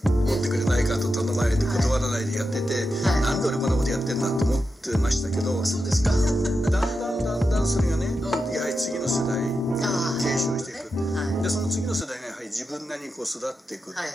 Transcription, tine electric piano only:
0.03 0.43 G2 medium
0.03 0.44 A#3 medium
0.03 0.45 D4 medium
0.08 0.46 F4 loud
0.08 0.46 A4 loud
0.64 1.55 G2 medium
0.64 1.54 A#3 medium
0.64 1.56 D4 medium
0.68 1.57 F4 medium
0.68 0.73 G#4 medium
0.76 1.61 A4 medium
1.53 2.76 G#2 medium
1.53 2.77 A#3 medium
1.53 2.78 C4 medium
1.58 2.32 D#4 medium
1.58 2.33 G4 medium
2.35 2.55 G#4 soft
2.35 2.55 C5 soft
2.54 2.68 G4 medium
2.54 2.68 A#4 medium
2.69 2.91 F4 medium
2.69 2.91 G#4 medium
2.92 3.28 D#4 soft
2.92 3.08 G4 medium
3.03 3.43 C3 loud
3.03 3.44 A#3 medium
3.03 3.45 D4 medium
3.07 3.45 E4 loud
3.07 3.46 G4 loud
3.61 4.02 C3 medium
3.61 4.03 A#3 medium
3.61 4.03 D4 medium
3.66 4.04 E4 medium
3.66 4.05 A#4 medium
4.16 4.55 C3 medium
4.16 4.56 A#3 medium
4.16 4.56 D4 medium
4.21 4.57 E4 medium
4.21 4.58 G4 medium
4.92 5.30 F2 medium
4.92 5.31 A3 medium
4.92 5.31 C4 medium
4.96 5.32 D4 medium
4.96 5.33 G4 medium
5.31 5.94 F#2 medium
5.31 5.95 A3 medium
5.31 5.96 C4 medium
5.35 5.96 D#4 medium
5.35 5.97 G#4 medium
6.06 6.44 A#3 loud
6.06 6.45 D4 loud
6.06 6.46 F4 medium
6.12 6.46 A4 loud
6.84 7.04 D5 medium
6.84 7.04 F5 medium
7.06 7.41 A#4 medium
7.06 7.40 D5 medium
7.43 7.56 G4 soft
7.43 7.78 A#4 medium
7.52 8.75 A#3 medium
7.52 8.76 C4 medium
7.52 8.77 D#4 medium
7.57 7.94 G4 medium
8.32 8.54 C5 medium
8.32 8.53 D#5 medium
8.56 8.91 G#4 medium
8.56 8.90 C5 medium
8.93 9.28 F4 soft
8.93 9.28 G#4 medium
9.06 9.45 C3 loud
9.06 9.46 A#3 loud
9.06 9.46 D4 medium
9.10 9.47 E4 loud
9.10 9.47 G4 loud
9.66 10.05 C3 medium
9.66 10.05 A#3 medium
9.66 10.06 D4 medium
9.71 10.07 E4 medium
9.71 10.08 A#4 medium
10.19 10.56 C3 medium
10.19 10.57 A#3 medium
10.19 10.58 D4 medium
10.23 10.58 E4 medium
10.23 10.59 G4 medium
10.91 11.30 F2 medium
10.91 11.29 A3 medium
10.91 11.31 C4 medium
10.96 11.32 D4 medium
10.96 11.33 G4 medium
11.29 11.93 F#2 medium
11.29 11.94 A3 medium
11.29 11.95 C4 medium
11.33 11.95 D#4 medium
11.33 11.96 G#4 medium

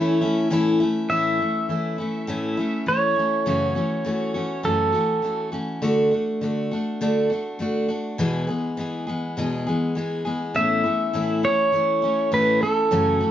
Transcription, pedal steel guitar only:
0.00 0.47 E4 medium
0.00 0.47 C#5 medium
1.10 2.83 E5 medium
2.88 4.70 C#5 medium
4.65 5.49 A4 medium
10.56 11.44 E5 medium
11.45 12.35 C#5 medium
12.34 12.62 B4 medium
12.63 13.30 A4 medium

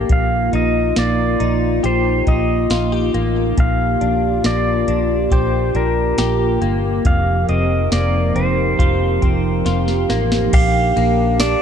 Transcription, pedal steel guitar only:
0.12 0.55 F5 medium
0.55 0.98 D#5 medium
0.99 1.81 D5 medium
1.86 2.29 C5 medium
2.28 3.11 D#5 medium
3.60 4.46 F5 medium
4.46 5.35 D5 medium
5.33 5.77 C5 medium
5.76 6.59 A#4 medium
7.07 7.49 F5 medium
7.49 7.92 D#5 medium
7.93 8.37 D5 medium
8.36 10.06 C5 medium
10.54 11.40 F5 loud
11.40 11.62 D5 loud

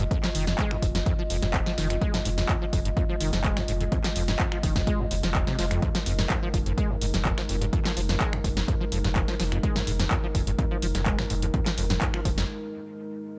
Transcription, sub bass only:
0.35 0.55 F1 loud
0.82 1.02 F1 medium
1.30 1.40 F1 loud
1.43 1.62 F1 medium
1.78 1.98 F1 medium
2.25 2.45 F1 loud
2.73 2.93 F1 medium
3.21 3.31 F1 loud
3.33 3.53 F1 medium
3.68 3.88 F1 medium
4.16 4.36 F1 loud
4.63 4.83 F1 medium
5.11 5.21 F1 loud
5.24 5.43 F1 medium
5.59 5.79 F1 medium
6.06 6.26 F1 loud
6.54 6.74 F1 medium
7.02 7.12 F1 loud
7.14 7.34 F1 medium
7.49 7.69 F1 medium
7.97 8.17 F1 loud
8.44 8.64 F1 medium
8.92 9.02 F1 loud
9.04 9.24 F1 loud
9.40 9.60 F1 medium
9.87 10.07 F1 loud
10.35 10.55 F1 medium
10.82 10.93 F1 loud
10.95 11.14 F1 medium
11.30 11.50 F1 medium
11.78 11.98 F1 loud
12.25 12.45 F1 medium

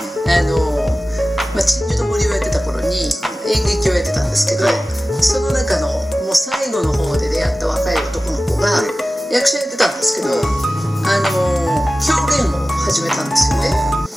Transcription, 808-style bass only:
0.26 0.36 C#3 loud
0.36 0.56 C#3 loud
0.57 0.79 A1 loud
0.77 0.87 G#1 loud
0.88 0.97 A1 loud
0.98 1.57 A1 loud
1.60 1.82 A1 loud
1.80 1.90 E2 medium
1.90 2.12 A2 loud
2.11 2.21 C2 loud
2.21 2.51 A1 loud
2.52 3.11 A1 loud
3.55 3.65 A1 loud
3.65 3.85 A1 loud
3.86 4.08 C#2 loud
4.06 4.16 G#2 loud
4.16 4.26 C#3 loud
4.27 4.86 G#2 loud
4.88 5.10 C#2 loud
5.09 5.19 C#3 loud
5.19 5.49 C#2 loud
5.50 6.19 C#2 loud
6.84 6.93 C#3 loud
6.94 7.14 C#3 loud
7.14 7.36 A1 loud
7.35 7.45 G#1 loud
7.45 7.55 A1 loud
7.55 8.15 A1 loud
8.17 8.39 A1 loud
8.38 8.47 E2 medium
8.48 8.79 A2 loud
10.43 10.65 C#2 loud
10.64 10.83 G#2 loud
10.84 11.43 G#2 loud
11.46 11.68 C#2 loud
11.66 11.76 C#3 medium
11.77 12.36 C#2 loud
12.38 12.91 C#2 loud
12.90 13.38 C#3 loud
13.41 13.51 C#3 loud
13.51 13.71 C#3 loud
13.72 13.94 A1 loud
13.92 14.06 G#1 loud

